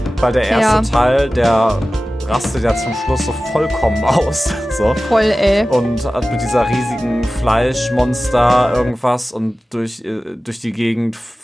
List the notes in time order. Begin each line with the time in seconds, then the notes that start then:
0.05 D4, high conga, low conga
0.18 F4 A4 A#4 C5, muted upright bass stroke, kick, closed hi-hat, low conga
0.31 C2
0.44 snare, closed hi-hat
0.55 F4, low conga
0.68 A#1, snare, closed hi-hat, low conga
0.92 G1 D4 F4 A4 A#4 C5, kick, closed hi-hat, high conga
1.19 muted upright bass stroke, kick, closed hi-hat
1.31 D2, low conga
1.44 C4 F4 A4 A#4 C5, snare, closed hi-hat
1.69 G1, closed hi-hat
1.82 D4, high conga, low conga
1.92 F4 A4 A#4 C5, muted upright bass stroke, kick, closed hi-hat
2.06 C2
2.20 closed hi-hat
2.32 F4, snare
2.44 C2, mid tom, low conga
2.57 floor tom, low conga
2.69 D2 E4 F4 G4 C5 F5, kick, crash
2.93 A5, closed hi-hat
3.08 D2
3.19 D4 E4 F4 G4 D5, snare, closed hi-hat
3.43 D2 E5, closed hi-hat
3.57 E4
3.70 E4 F4 G4 D5, kick, closed hi-hat
3.82 D2
3.96 closed hi-hat
4.08 G4
4.19 D2 D5, closed hi-hat
4.45 D2 E4 F4 G4 D5, kick, closed hi-hat
4.70 C5, kick, closed hi-hat
4.83 D2
4.95 D4 E4 F4 G4 D5, snare, closed hi-hat
5.21 D2 D5, closed hi-hat
5.35 E4
5.46 E4 F4 G4 C5 D5, kick, snare, closed hi-hat
5.59 D2
5.73 snare, closed hi-hat
5.85 G4
5.96 C2, closed hi-hat
6.22 A#1 C#4 D#4 G#4 C5 F5, kick, closed hi-hat
6.46 G#5, closed hi-hat
6.60 A#1
6.72 C#4 D#4 G#4 C#5, snare, closed hi-hat
6.91 F5
6.98 A#1 D#5, closed hi-hat
7.10 D#4
7.23 C#4 D#4 G#4 C5, kick, snare, closed hi-hat
7.36 A#1
7.49 closed hi-hat
7.61 G4
7.73 A#1 C#5, closed hi-hat
7.98 A#1 C#4 D#4 G#4 C#5, kick, closed hi-hat
8.24 C5, kick, snare, closed hi-hat
8.37 A#1
8.49 C#4 D#4 G#4 C5, snare, closed hi-hat
8.75 A#1 C#5, closed hi-hat
8.87 D#4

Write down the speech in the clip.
Weil der erste Ja. Teil, der rastet ja zum Schluss so vollkommen aus. So. Voll, ey. Und hat mit dieser riesigen Fleischmonster irgendwas und durch, äh, durch die Gegend